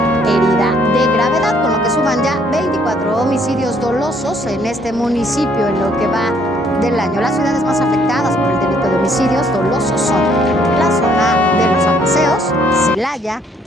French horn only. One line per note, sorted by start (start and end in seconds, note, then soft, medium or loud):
0.00 0.18 A#3 medium
0.22 0.72 A#3 medium
0.70 1.67 G#3 medium
1.67 2.15 G#3 medium
2.16 2.67 G#3 medium
2.66 2.92 D#3 medium
2.90 3.17 F3 medium
3.16 3.65 F#3 medium
3.66 4.16 G#3 medium
4.17 4.43 C#4 medium
4.42 4.69 C4 medium
4.67 4.93 A#3 medium
4.91 5.16 G#3 medium
5.17 5.63 C#4 medium
5.67 6.66 F4 medium
6.65 6.99 C#4 medium
7.14 8.12 D#4 loud
8.10 8.61 C#4 medium
8.60 9.11 C4 medium
9.09 9.56 A#3 medium
9.57 10.99 G#3 loud
11.02 12.65 F#3 loud